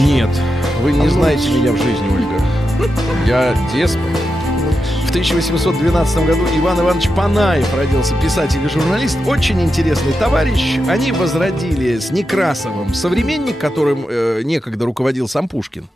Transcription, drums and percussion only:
0.05 kick, shaker
0.35 shaker
0.63 snare, shaker
0.93 shaker
1.22 kick, shaker
1.51 shaker
1.67 shaker
1.80 snare, shaker
2.10 kick, shaker
2.39 kick, shaker
2.68 shaker
2.82 shaker
2.96 snare, shaker
3.26 kick, shaker
3.41 shaker
3.56 kick, shaker
3.70 snare
3.85 kick, shaker
4.14 snare, shaker
4.44 shaker
4.58 shaker
4.72 kick, shaker
5.01 shaker
5.29 snare, shaker
5.59 shaker
5.74 shaker
5.88 kick, shaker
6.18 shaker
6.32 shaker
6.46 snare, shaker
6.75 shaker
6.90 shaker
7.04 kick, shaker
7.33 shaker
7.62 snare, shaker
7.92 kick, shaker
8.21 kick, shaker
8.51 kick, shaker
8.79 snare, shaker
9.09 shaker
9.24 shaker
9.38 kick, shaker
9.67 shaker
9.95 snare, shaker
10.25 shaker
10.55 kick, shaker
10.84 shaker
10.99 shaker
11.13 snare
11.42 mid tom
11.57 floor tom
11.71 kick, shaker
12.01 shaker
12.29 cross-stick, shaker
12.59 shaker
12.89 kick, shaker
13.03 cross-stick
13.18 kick, shaker
13.47 cross-stick, shaker
13.77 shaker

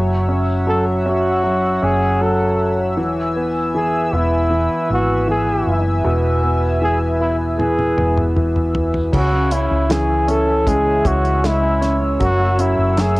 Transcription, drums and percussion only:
7.60 high tom
7.79 high tom
7.98 mid tom
8.17 mid tom
8.37 mid tom
8.56 mid tom
8.75 floor tom
8.94 floor tom
9.13 kick, crash
9.51 closed hi-hat
9.90 snare, closed hi-hat
10.29 closed hi-hat
10.67 kick, closed hi-hat
11.05 kick, closed hi-hat
11.25 closed hi-hat
11.44 snare, closed hi-hat
11.82 snare, closed hi-hat
12.20 kick, closed hi-hat
12.59 closed hi-hat
12.97 snare, closed hi-hat

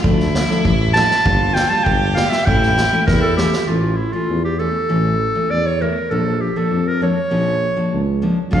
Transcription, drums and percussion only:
0.04 kick
0.20 snare
0.35 snare
0.50 snare
0.65 kick
0.96 snare
1.11 snare
1.26 kick
1.56 snare
1.86 kick
2.17 snare
2.32 snare
2.47 kick
2.63 snare
2.78 snare
3.08 kick, snare
3.38 snare
3.53 snare
8.53 kick

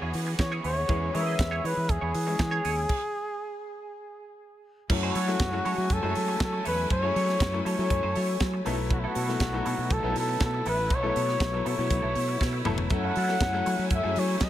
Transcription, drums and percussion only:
0.14 open hi-hat
0.39 kick, snare, closed hi-hat
0.64 open hi-hat
0.89 kick, closed hi-hat
1.15 open hi-hat
1.39 kick, snare, closed hi-hat
1.65 open hi-hat
1.89 kick, closed hi-hat
2.14 open hi-hat
2.39 kick, snare, closed hi-hat
2.65 open hi-hat
2.89 kick, crash
4.90 kick, crash
5.15 open hi-hat
5.28 snare
5.40 kick, snare, closed hi-hat
5.65 open hi-hat
5.90 kick, closed hi-hat
6.15 open hi-hat
6.40 kick, snare, closed hi-hat
6.65 open hi-hat
6.90 kick, closed hi-hat
7.16 open hi-hat
7.29 snare
7.40 kick, snare, closed hi-hat
7.66 open hi-hat
7.90 kick, closed hi-hat
8.16 open hi-hat
8.40 kick, snare, closed hi-hat
8.66 open hi-hat
8.90 kick, closed hi-hat
9.15 open hi-hat
9.29 snare
9.40 kick, snare, closed hi-hat
9.66 open hi-hat
9.90 kick, closed hi-hat
10.16 open hi-hat
10.40 kick, snare, closed hi-hat
10.65 open hi-hat
10.90 kick, closed hi-hat
11.16 open hi-hat
11.29 snare
11.40 kick, snare, closed hi-hat
11.66 open hi-hat
11.90 kick, closed hi-hat
12.15 open hi-hat
12.41 kick, snare
12.65 mid tom
12.78 floor tom
12.90 kick, closed hi-hat
13.16 open hi-hat
13.29 snare
13.40 kick, snare, closed hi-hat
13.66 open hi-hat
13.90 kick, closed hi-hat
14.16 open hi-hat
14.40 kick, snare, closed hi-hat

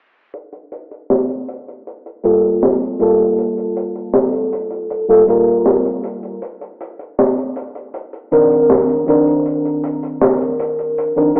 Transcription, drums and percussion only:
0.34 closed hi-hat
0.52 closed hi-hat
0.72 closed hi-hat
0.91 closed hi-hat
1.10 snare, closed hi-hat
1.29 closed hi-hat
1.48 closed hi-hat
1.68 closed hi-hat
1.87 closed hi-hat
2.06 closed hi-hat
2.24 closed hi-hat
2.43 closed hi-hat
2.62 snare, closed hi-hat
2.82 closed hi-hat
3.00 closed hi-hat
3.20 closed hi-hat
3.38 closed hi-hat
3.57 closed hi-hat
3.76 closed hi-hat
3.95 closed hi-hat
4.14 snare, closed hi-hat
4.33 closed hi-hat
4.53 closed hi-hat
4.70 closed hi-hat
4.90 closed hi-hat
5.10 closed hi-hat
5.28 closed hi-hat
5.47 closed hi-hat
5.66 snare, closed hi-hat
5.85 closed hi-hat
6.04 closed hi-hat
6.23 closed hi-hat
6.42 closed hi-hat
6.61 closed hi-hat
6.80 closed hi-hat
6.99 closed hi-hat
7.18 snare, closed hi-hat
7.37 closed hi-hat
7.56 closed hi-hat
7.75 closed hi-hat
7.93 closed hi-hat
8.13 closed hi-hat
8.32 closed hi-hat
8.51 closed hi-hat
8.69 snare, closed hi-hat
8.89 closed hi-hat
9.08 closed hi-hat
9.27 closed hi-hat
9.46 closed hi-hat
9.65 closed hi-hat
9.83 closed hi-hat
10.03 closed hi-hat
10.21 snare, closed hi-hat
10.41 closed hi-hat
10.59 closed hi-hat
10.79 closed hi-hat
10.98 closed hi-hat
11.18 closed hi-hat
11.36 closed hi-hat

